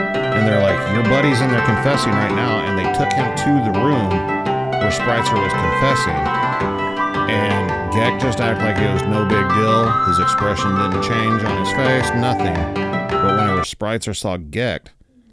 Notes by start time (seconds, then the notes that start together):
Already playing: G2 D3 G3 G4 D5 E5
0.14 C2 C3
0.23 G5
0.32 E5
0.41 F#5
0.51 D5 G5
0.60 F#5
0.68 C2 C4 C5 E5
0.78 D5
0.86 C5
0.95 D5
1.05 G3 C5
1.13 B4
1.23 C2 A4
1.31 G4
1.41 F#4
1.49 G4
1.58 C4 A4
1.68 G4
1.76 C2 F#4
1.85 E4
1.93 C4 G4 A5
2.03 F#4
2.12 C3 E4
2.21 F#4
2.30 G1 G2 B5
2.48 E5
2.67 G4
2.84 G1 G3 F#5
3.02 B4 G5
3.19 D3 G4 A5
3.38 G1 G4 G5
3.74 G3 B5
3.92 G1 D5 A5
4.11 G3
4.28 G2 E5
4.45 C2 C3 G5
4.65 E5
4.72 F#5
4.81 E5
4.90 D5
4.99 C2 C4 E5
5.08 F#5
5.17 E5 B5
5.26 D5
5.36 G3 C5
5.45 B4
5.53 C2 A4 C6
5.63 B4
5.72 C5
5.81 B4
5.90 C4 A4
5.99 G4
6.07 C2 F#4 G5
6.17 G4
6.25 C4 F#4 B5
6.34 E4
6.42 C3 D4 C6
6.52 E4
6.60 G1 G2 B5, calabash thump, calabash click
6.78 E5
6.87 calabash click
6.96 G4 D6
7.14 G1 G3 B5, calabash thump, calabash click
7.33 B4
7.41 calabash click
7.50 D3 G4
7.69 G1 G4 A5, calabash thump, calabash click
7.88 B5
7.95 calabash click
8.05 G3
8.22 G1 D5, calabash thump, calabash click
8.41 G3
8.49 calabash click
8.59 G2 E5
8.76 C2 C3, calabash thump, calabash click
8.96 A4
9.03 calabash click
9.14 C4
9.30 C2 C4, calabash thump, calabash click
9.49 E4 D6
9.57 calabash click
9.67 G3 C4
9.84 C2 C4 E6, calabash thump, calabash click
10.11 calabash click
10.22 C4
10.38 C2 G4 C6, calabash thump, calabash click
10.58 C4 D6
10.66 calabash click
10.76 C3 A4 E6
10.92 G1 G2 D6, calabash thump, calabash click
11.12 E5
11.19 calabash click
11.30 G4 D6
11.46 G1 G3 B5, calabash thump, calabash click
11.67 B4
11.75 calabash click
11.85 D3 G4
12.01 G1 G4 A5, calabash thump, calabash click
12.21 G5
12.28 calabash click
12.39 G3
12.55 G1 D5, calabash thump, calabash click
12.76 G3
12.83 calabash click
12.93 B1 E5
13.09 C2 C3 E6, calabash thump, calabash click
13.19 calabash click
13.29 G5
13.37 F#5, calabash click
13.48 E5 D6
13.57 D5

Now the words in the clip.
And they're like, Your buddy's in there confessing right now. And they took him to the room where Spreitzer was confessing. And Gecht just acted like it was no big deal. His expression didn't change on his face, nothing. But whenever Spreitzer saw Gecht,